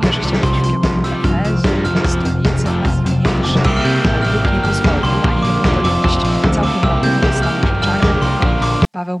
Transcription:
Already playing: D4 A5
0.02 B1 D3 A3 D4, kick, snare, closed hi-hat
0.23 C2 C3 F3 G3, closed hi-hat
0.33 snare
0.43 C2 C3 F3 G3 C6, kick, closed hi-hat
0.64 C3 F3 C6, closed hi-hat
0.83 C2 C3 F3, kick, snare, closed hi-hat
1.04 C3 F3 G3 E6, closed hi-hat
1.24 G2 C3 F3 F4 F6, kick, closed hi-hat
1.44 C2 C3 F3 C4, closed hi-hat
1.64 G2 C3 F3 G3, kick, snare, closed hi-hat
1.84 F1 F2 C3 F3 F6, closed hi-hat
1.95 snare
2.04 F1 F2 C3 F3, kick, closed hi-hat
2.24 F1 F2 C3, closed hi-hat
2.45 F1 F2 C3 F3, kick, snare, closed hi-hat
2.64 F1 F2 C3 F3 A3, closed hi-hat
2.85 F1 F2 C3 F4, kick, closed hi-hat
3.04 F1 F2 C3 C4, closed hi-hat
3.25 C2 F2 C3 F3, kick, snare, closed hi-hat
3.44 F1 F2 C3 C4 D6, closed hi-hat
3.55 snare
3.64 C2 C3 G3 A#3 E4 G4 E6, kick, crash
3.77 F6
3.85 C3 G6, open hi-hat
4.04 A1 C3 G3 A#3 E4 G4, kick, snare
4.22 C3 G3 A#3 E4 F6, open hi-hat
4.27 G4
4.44 G1 G2 D3 F3 G3 A#3 D4 G4 A#4, kick
4.64 G1 F6, open hi-hat
4.84 F1 G2 D3 F3 G3 A#3 D4 G4 A#4, kick, snare
5.03 C2 G2 D3 F3 G3 A#3 D4 G4 C6, open hi-hat
5.08 A#4
5.24 A#1 A#2 D3 F3 A#3 D4 F4 A#4, kick
5.42 A#1 D6, open hi-hat
5.64 E1 A#2 D3 F3 A#3 D4 F4 A#4, kick, snare
5.83 F1 F2 C3 F3 A3 C4 D4 F4 A4 D6, open hi-hat
6.04 F1 F2 C3 F3 A3 C4 D4 F4 A4, kick
6.23 A#1, open hi-hat
6.42 D2 F2 C3 F3 A3 C4 D4 F4 A4, kick, snare
6.63 F2 C3 F3 A3 C4 D4 F4 A4 D6, open hi-hat
6.83 C2 C3 G3 A#3 E4 G4 E6, kick
7.02 C3 G6, open hi-hat
7.23 C2 C3 G3 A#3 E4, kick, snare
7.27 G4
7.42 C3 G3 A#3 F6, open hi-hat
7.46 E4 G4
7.63 G1 G2 D3 F3 G3 A#3 D4 G4 A#4, kick
7.82 G1 F6, open hi-hat
8.02 F1 G2 D3 F3 G3 A#3 A#4 D6, kick, snare
8.06 D4 G4
8.21 C2 G2 D3 F3 G3 A#3 A#4 C6, open hi-hat
8.26 D4 G4
8.42 A#1 A#2 D3 F3 A#3 D4 A#4, kick
8.46 F4
8.61 A#1 D6, open hi-hat
8.81 A#1 A#2, kick, snare

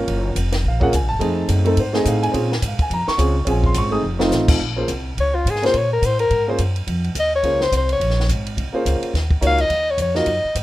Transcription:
Already playing: A#3 C#4 F4 A#4
0.08 F#1, kick, ride
0.35 F1, kick, hi-hat pedal, ride
0.52 snare, ride
0.64 A#1, kick
0.68 F5
0.80 A#3 C#4 F4 G#4 F#5, kick
0.92 C#2 G#5, kick, hi-hat pedal, ride
1.02 A#1
1.09 F#1 A5
1.19 F2 A3 C4 D#4 G#4, kick, ride
1.48 F#2, kick, hi-hat pedal, ride
1.65 A3 C4 D#4 A4, ride
1.77 G#2 C5, kick, ride
1.93 A3 C4 D#4 G#4 D#5, snare
2.05 A2 F5, kick, hi-hat pedal, ride
2.23 G#5, ride
2.32 A#2 C4 C#4 F4 G#4, kick, ride
2.52 snare
2.62 G#2, kick, hi-hat pedal, ride
2.68 F5
2.79 G#5, muted upright bass stroke, kick, ride
2.90 F2 A#5, kick, ride
3.08 C#6, muted upright bass stroke, snare
3.17 C#2 C4 C#4 F4 G#4, kick, hi-hat pedal, ride
3.45 A#1 C4 C#4 F4 G#4, kick, ride
3.51 G#5
3.64 C6, kick
3.74 G#1 C#6, kick, hi-hat pedal, ride
3.90 A3 C4 D#4 G#4 D#6
4.03 F1
4.19 A3 C4 D#4 F4, snare
4.31 A1, snare, hi-hat pedal
4.48 kick, crash
4.60 A#1, kick
4.76 A#3 C#4 F4 G#4 C5
4.88 C2, kick, hi-hat pedal, ride
5.17 C#2 C#5, kick, ride
5.35 F4
5.45 G#2, kick, hi-hat pedal, ride
5.50 G#4
5.56 snare
5.62 A#3 C#4 F4 G#4 C5, snare, ride
5.74 A#2 C#5, kick, ride
5.93 A#4
6.02 A2, kick, hi-hat pedal, ride
6.06 C5
6.19 A#4, ride
6.30 G#2, kick, ride
6.47 A#3 C#4 F4 G#4 C5
6.58 F#2, kick, hi-hat pedal, ride
6.76 ride
6.87 F2, kick, ride
7.04 ride
7.15 D#2, kick, hi-hat pedal, ride
7.19 D#5
7.36 C#5
7.43 C#2 A#3 C#4 F4 G#4 C5, kick, ride
7.61 C5, snare
7.72 C2, kick, hi-hat pedal, ride
7.77 C5
7.89 C#5, ride
8.00 A#1, kick, ride
8.10 snare
8.20 snare
8.29 G#1, kick, hi-hat pedal, ride
8.46 ride
8.57 C2, kick, ride
8.73 A#3 C#4 F4 G#4 C5, muted upright bass stroke
8.85 C#2, kick, hi-hat pedal, ride
9.01 muted upright bass stroke, ride
9.13 D#2, kick, snare, ride
9.31 kick
9.41 C#2 A#3 D#4 F4 F#4 C#5, kick, hi-hat pedal, ride
9.47 F5
9.58 D#5, ride
9.70 D#2, kick, ride
9.91 C#5
9.98 F2, kick, hi-hat pedal, ride
10.02 C#5
10.15 A#3 D#4 F4 F#4 A#4 D#5, snare
10.26 F#2, kick, ride
10.44 muted upright bass stroke
10.55 G#2, kick, hi-hat pedal, ride

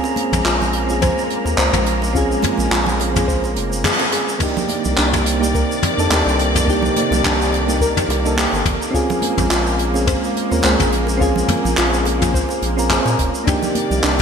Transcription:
Already playing: G#3 A#3 C4 C#4 F4 G#4 A#4 A#5
0.04 high bongo, shaker
0.16 closed hi-hat, high conga
0.32 A#1, mid tom, low conga, shaker
0.45 A#1 F4, clap, high bongo, shaker
0.62 low conga, shaker
0.73 closed hi-hat
0.87 C4 C#4 F4, high conga, shaker
0.91 G#4
1.01 C5, kick, mid tom, high bongo, shaker
1.18 shaker
1.30 closed hi-hat
1.45 D#2, high bongo, shaker
1.58 C#2 C5, clap, high conga, shaker
1.73 A#1, mid tom, shaker
1.86 closed hi-hat
2.02 high bongo, shaker
2.13 C4 C#4 F4, kick, shaker
2.17 G#4
2.31 shaker
2.42 closed hi-hat, mid tom, high bongo, high conga, low conga
2.58 A#1, low conga, shaker
2.71 A#1 F4, clap, shaker
2.86 low conga, shaker
3.00 closed hi-hat, high bongo
3.13 C4 C#4 F4, mid tom, high conga, shaker
3.17 G#4
3.28 C5, kick, shaker
3.44 high bongo, shaker
3.56 F1, closed hi-hat
3.73 shaker
3.84 G#4, clap, mid tom, high conga, shaker
3.99 high bongo, shaker
4.12 G#4, closed hi-hat
4.29 shaker
4.39 C3 D#3 A#3 D4 D#4 D5, kick, mid tom, crash, shaker
4.43 G4
4.57 high bongo, low conga, shaker
4.69 closed hi-hat, high conga
4.85 C2, low conga, shaker
4.97 C2 D4, clap, shaker
5.13 mid tom, high bongo, shaker
5.26 closed hi-hat
5.40 A#3 D4 D#4 G4, high conga, shaker
5.54 A#4, kick, high bongo, shaker
5.71 shaker
5.83 closed hi-hat, mid tom
5.97 F2 A#3 D4 D#4 A4, shaker
6.09 D#2 A#3 D4 D#4 G4 A#4, clap, high bongo, high conga, shaker
6.26 C2, shaker
6.39 closed hi-hat
6.55 mid tom, high bongo, shaker
6.65 A#3 D4 D#4, kick
6.69 G4, shaker
6.83 low conga, shaker
6.96 closed hi-hat, high conga
7.11 C2, high bongo, low conga, shaker
7.24 C2 D4, clap, mid tom, shaker
7.42 shaker
7.53 closed hi-hat, high bongo
7.67 A#3 D4 D#4 G4, high conga, shaker
7.81 A#4, kick, shaker
7.97 mid tom, shaker
8.08 C2, closed hi-hat, high bongo
8.24 A#3 D4 D#4 A4, shaker
8.37 A#3 D4 D#4 G4 A#4, clap, high conga, shaker
8.53 G1, high bongo, shaker
8.65 G1, kick, closed hi-hat, mid tom
8.82 shaker
8.91 C4 C#4 F4, kick
8.95 G#3 G#4, shaker
9.10 high bongo, low conga, shaker
9.22 closed hi-hat, high conga
9.38 A#1, mid tom, low conga, shaker
9.50 A#1 F4, clap, high bongo, shaker
9.67 shaker
9.79 closed hi-hat
9.93 C4 C#4 F4 G#4, high conga, shaker
10.07 C5, kick, mid tom, high bongo, shaker
10.24 shaker
10.36 closed hi-hat
10.50 D#2 C4 C#4 F4 A#4, high bongo, shaker
10.62 C#2 C4 C#4 F4 G#4 C5, clap, high conga, shaker
10.80 A#1, mid tom, shaker
10.92 closed hi-hat
11.07 high bongo, shaker
11.17 C4 C#4 F4, kick
11.21 G#4, shaker
11.36 low conga, shaker
11.48 closed hi-hat, mid tom, high bongo, high conga
11.65 A#1, low conga, shaker
11.77 A#1 F4, clap, shaker
11.94 shaker
12.05 closed hi-hat, high bongo
12.20 C4 C#4 F4 G#4, mid tom, high conga, shaker
12.34 C5, kick, shaker
12.49 high bongo, shaker
12.62 A#1, closed hi-hat
12.77 C4 C#4 F4 A#4, shaker
12.89 C4 C#4 F4 G#4 C5, clap, mid tom, high conga, shaker
13.05 A#2, high bongo, shaker
13.19 F1, kick, closed hi-hat
13.35 shaker
13.44 C3 A#3 D4 D#4 D5, kick, mid tom
13.48 D#3 G4, shaker
13.63 high bongo, low conga, shaker
13.75 closed hi-hat, high conga
13.90 C2, low conga, shaker
14.03 C2 D4, clap, shaker

